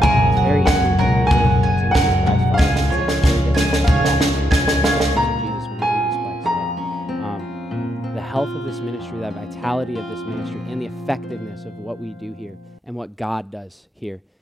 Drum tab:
SD |----o-------o---|oo-oo-oo-oo-oooo|----------------|----------------|
FT |o-----o-o-----o-|----------------|----------------|----------------|
BD |o---o---o---o---|o---o---o---o---|----------------|----------------|

SD |----------------|
FT |----------------|
BD |----------------|